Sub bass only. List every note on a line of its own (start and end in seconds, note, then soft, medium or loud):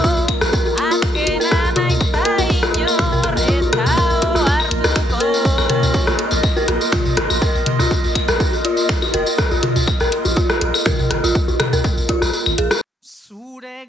0.17 0.25 A#1 medium
0.42 0.50 A#1 loud
1.27 1.36 F1 loud
1.65 1.73 A#1 loud
1.89 1.98 C#2 loud
2.14 2.22 A#1 medium
2.38 2.47 A#1 loud
2.75 2.84 A#1 loud
3.12 3.21 A#1 loud
3.24 3.33 G#1 loud
3.37 3.45 A#1 loud
3.61 3.70 A#1 loud
3.86 3.94 C#2 loud
4.10 4.19 A#1 medium
4.35 4.43 A#1 loud
4.71 4.81 A#1 medium
4.84 4.93 C#2 medium
5.09 5.17 A#1 loud
5.58 5.66 A#1 loud
5.83 5.91 C#2 loud
6.07 6.16 A#1 medium
6.32 6.40 A#1 loud
6.68 6.78 A#1 loud
7.06 7.14 A#1 loud
7.17 7.27 G#1 loud
7.30 7.39 A#1 loud
7.55 7.63 A#1 loud
7.79 7.88 C#2 loud
8.04 8.12 A#1 medium
8.29 8.37 A#1 loud
9.14 9.23 F1 loud
9.52 9.60 A#1 loud
9.76 9.84 C#2 loud
10.01 10.09 A#1 medium
10.25 10.34 A#1 loud
10.62 10.71 A#1 loud
10.99 11.07 A#1 loud
11.11 11.20 G#1 loud
11.24 11.32 A#1 loud
11.48 11.57 A#1 loud
11.73 11.81 C#2 loud
11.97 12.06 A#1 medium
12.22 12.30 A#1 loud
12.46 12.55 G#1 medium
12.58 12.68 A#1 loud